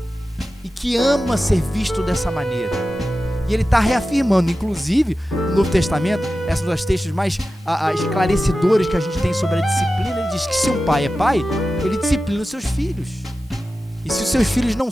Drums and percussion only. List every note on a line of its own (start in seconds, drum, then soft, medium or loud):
0.40 snare medium
0.40 hi-hat pedal medium
1.26 brush sweep soft
1.26 snare soft
2.13 snare medium
2.13 hi-hat pedal soft
2.72 snare soft
3.00 brush sweep soft
3.00 snare soft
3.87 snare medium
3.87 hi-hat pedal medium
4.47 snare soft
4.76 brush sweep soft
4.76 snare soft
5.63 snare medium
5.63 hi-hat pedal medium
6.23 snare soft
6.51 brush sweep soft
6.51 snare soft
7.39 snare medium
7.39 hi-hat pedal medium
8.00 snare soft
8.29 brush sweep soft
8.29 snare soft
9.16 snare medium
9.16 hi-hat pedal medium
9.77 snare soft
10.05 brush sweep soft
10.05 snare soft
10.63 snare soft
10.91 snare medium
10.91 hi-hat pedal medium
11.51 snare soft
11.79 brush sweep soft
11.79 snare soft
12.65 snare medium
12.65 hi-hat pedal medium
13.24 snare soft
13.52 brush sweep soft
13.52 snare soft
14.39 snare medium
14.39 hi-hat pedal medium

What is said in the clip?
e que ama ser visto dessa maneira. E ele está reafirmando, inclusive, no Novo Testamento, essa é uma das textos mais ah, ah, esclarecedores que a gente tem sobre a disciplina. Ele diz que se um pai é pai, ele disciplina os seus filhos. E se os seus filhos não